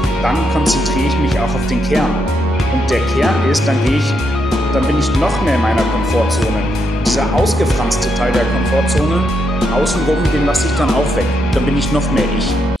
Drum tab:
HH |x-x-x-x-x-x-x-x-|x-x-x-x-x-x-x-x-|x-x-x-x-x-x-x-x-|x-x-x-x-x-x-x-x-|
SD |----o-------o---|----o--o----o---|----o-------o---|----o-------o---|
BD |o-------o-------|o-------o-------|o-------o-----o-|o-------o-------|

HH |x-x-x-x-x-x-x-x-|
SD |----o-------o---|
BD |o-------o-------|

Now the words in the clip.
dann konzentriere ich mich auch auf den Kern. Und der Kern ist, dann gehe ich, dann bin ich noch mehr in meiner Komfortzone. Und dieser ausgefranste Teil der Komfortzone, außenrum, den lasse ich dann auch weg. Dann bin ich noch mehr ich.